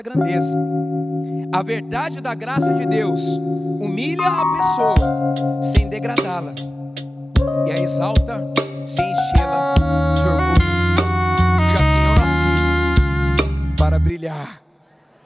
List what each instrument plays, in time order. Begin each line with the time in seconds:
0.14 reed electric piano D#3 C#4 F#4
0.21 reed electric piano F5
2.56 reed electric piano D#3 C#4
2.60 reed electric piano F4 F5
2.66 reed electric piano F#4
4.19 reed electric piano C6 D#6
4.38 reed electric piano A#5 C#6
4.59 reed electric piano F#5 A#5
4.79 reed electric piano D#5 F#5
4.96 reed electric piano C#3 C#4, kick, closed hi-hat
5.00 reed electric piano C5 F5
5.36 closed hi-hat
5.75 kick, closed hi-hat
6.17 cross-stick, closed hi-hat
6.57 closed hi-hat
6.97 closed hi-hat
7.35 reed electric piano C#3 C#4, kick, closed hi-hat
7.39 reed electric piano C5 C#5
7.47 reed electric piano D#5
7.76 closed hi-hat
8.15 kick, closed hi-hat
8.56 cross-stick, closed hi-hat
8.97 reed electric piano F5, closed hi-hat
9.18 reed electric piano F#5
9.35 tenor saxophone C#4, reed electric piano G#5, kick, closed hi-hat
9.75 fingered electric bass D#2, reed electric piano D#3 C#4, kick, closed hi-hat
9.79 reed electric piano D#4 F5
10.16 closed hi-hat
10.39 tenor saxophone F#4
10.55 fingered electric bass F2, kick, closed hi-hat
10.60 tenor saxophone F4
10.97 tenor saxophone F#4, cross-stick, closed hi-hat
11.37 fingered electric bass F2, closed hi-hat
11.59 tenor saxophone D#4
11.77 fingered electric bass C#2, tenor saxophone D#4, closed hi-hat
12.15 fingered electric bass D#2, reed electric piano D#3 C#4, tenor saxophone F4, kick, closed hi-hat
12.20 reed electric piano F#3 G#5
12.57 closed hi-hat
12.96 fingered electric bass C#2, kick, closed hi-hat
13.38 cross-stick, closed hi-hat
13.78 fingered electric bass D#2, closed hi-hat